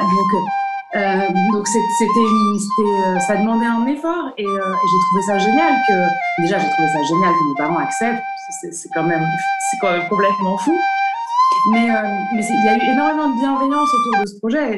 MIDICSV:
0, 0, Header, 1, 2, 480
1, 0, Start_track
1, 0, Tempo, 598802
1, 398, Time_signature, 2, 2, 24, 8
1, 11412, End_track
2, 0, Start_track
2, 0, Title_t, "Dizi"
2, 0, Program_c, 0, 73
2, 0, Note_on_c, 0, 84, 88
2, 273, Note_on_c, 0, 82, 73
2, 285, Note_off_c, 0, 84, 0
2, 373, Note_on_c, 0, 79, 76
2, 385, Note_off_c, 0, 82, 0
2, 618, Note_off_c, 0, 79, 0
2, 618, Note_on_c, 0, 79, 62
2, 641, Note_off_c, 0, 79, 0
2, 723, Note_on_c, 0, 77, 74
2, 844, Note_on_c, 0, 79, 83
2, 856, Note_off_c, 0, 77, 0
2, 928, Note_on_c, 0, 82, 74
2, 940, Note_off_c, 0, 79, 0
2, 942, Note_on_c, 0, 79, 87
2, 954, Note_off_c, 0, 82, 0
2, 1068, Note_off_c, 0, 79, 0
2, 1073, Note_on_c, 0, 79, 82
2, 1198, Note_on_c, 0, 84, 65
2, 1210, Note_off_c, 0, 79, 0
2, 1229, Note_off_c, 0, 84, 0
2, 1315, Note_on_c, 0, 82, 96
2, 1672, Note_on_c, 0, 84, 87
2, 1684, Note_off_c, 0, 82, 0
2, 1793, Note_on_c, 0, 86, 99
2, 1805, Note_off_c, 0, 84, 0
2, 1997, Note_off_c, 0, 86, 0
2, 2164, Note_on_c, 0, 84, 79
2, 2271, Note_off_c, 0, 84, 0
2, 2276, Note_on_c, 0, 82, 89
2, 2529, Note_on_c, 0, 79, 78
2, 2541, Note_off_c, 0, 82, 0
2, 2659, Note_off_c, 0, 79, 0
2, 2676, Note_on_c, 0, 79, 68
2, 2785, Note_off_c, 0, 79, 0
2, 2796, Note_on_c, 0, 82, 77
2, 3132, Note_off_c, 0, 82, 0
2, 3570, Note_on_c, 0, 86, 81
2, 3659, Note_off_c, 0, 86, 0
2, 3682, Note_on_c, 0, 86, 76
2, 3791, Note_on_c, 0, 84, 88
2, 3804, Note_off_c, 0, 86, 0
2, 4148, Note_on_c, 0, 82, 76
2, 4160, Note_off_c, 0, 84, 0
2, 4260, Note_on_c, 0, 79, 91
2, 4272, Note_off_c, 0, 82, 0
2, 4976, Note_on_c, 0, 77, 87
2, 4988, Note_off_c, 0, 79, 0
2, 5111, Note_on_c, 0, 79, 76
2, 5123, Note_off_c, 0, 77, 0
2, 5214, Note_off_c, 0, 79, 0
2, 5230, Note_on_c, 0, 79, 94
2, 5577, Note_on_c, 0, 82, 85
2, 5589, Note_off_c, 0, 79, 0
2, 5685, Note_off_c, 0, 82, 0
2, 5709, Note_on_c, 0, 84, 86
2, 6027, Note_off_c, 0, 84, 0
2, 6054, Note_on_c, 0, 77, 64
2, 6171, Note_on_c, 0, 79, 75
2, 6183, Note_off_c, 0, 77, 0
2, 6893, Note_off_c, 0, 79, 0
2, 7140, Note_on_c, 0, 79, 82
2, 7870, Note_on_c, 0, 77, 77
2, 7882, Note_off_c, 0, 79, 0
2, 8094, Note_off_c, 0, 77, 0
2, 8100, Note_on_c, 0, 84, 89
2, 8345, Note_on_c, 0, 82, 78
2, 8357, Note_off_c, 0, 84, 0
2, 8578, Note_on_c, 0, 79, 90
2, 8590, Note_off_c, 0, 82, 0
2, 8927, Note_on_c, 0, 82, 78
2, 8939, Note_off_c, 0, 79, 0
2, 9037, Note_off_c, 0, 82, 0
2, 9040, Note_on_c, 0, 84, 103
2, 9401, Note_on_c, 0, 77, 84
2, 9413, Note_off_c, 0, 84, 0
2, 9527, Note_on_c, 0, 79, 81
2, 9539, Note_off_c, 0, 77, 0
2, 9635, Note_off_c, 0, 79, 0
2, 9642, Note_on_c, 0, 79, 67
2, 9889, Note_on_c, 0, 77, 73
2, 9901, Note_off_c, 0, 79, 0
2, 10014, Note_on_c, 0, 79, 93
2, 10026, Note_off_c, 0, 77, 0
2, 10241, Note_off_c, 0, 79, 0
2, 10246, Note_on_c, 0, 79, 78
2, 10500, Note_on_c, 0, 82, 89
2, 10512, Note_off_c, 0, 79, 0
2, 10859, Note_on_c, 0, 84, 76
2, 10871, Note_off_c, 0, 82, 0
2, 10969, Note_off_c, 0, 84, 0
2, 10975, Note_on_c, 0, 86, 105
2, 11324, Note_on_c, 0, 79, 84
2, 11336, Note_off_c, 0, 86, 0
2, 11412, Note_off_c, 0, 79, 0
2, 11412, End_track
0, 0, End_of_file